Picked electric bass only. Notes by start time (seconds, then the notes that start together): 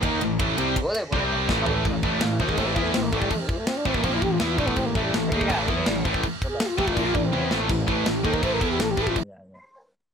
0.03 D#2
0.21 A1
0.40 A1
0.58 C2
1.12 C2
1.49 A1
1.85 A1
2.03 A1
2.22 A1
2.40 D#2
2.58 A1
2.76 E2
2.96 A1
3.13 A1
3.86 A1
4.04 A#1
4.22 A1
4.41 E2
4.58 A1
4.77 A1
4.95 A1
5.14 A1
5.32 D#2
5.50 A1
5.68 E2
5.87 A1
6.05 A1
6.79 A1
6.97 A#1
7.15 A1
7.33 E2
7.51 A1
7.70 A1
7.88 A1
8.06 A1
8.24 D#2
8.43 A1
8.61 E2
8.79 A1
8.98 A1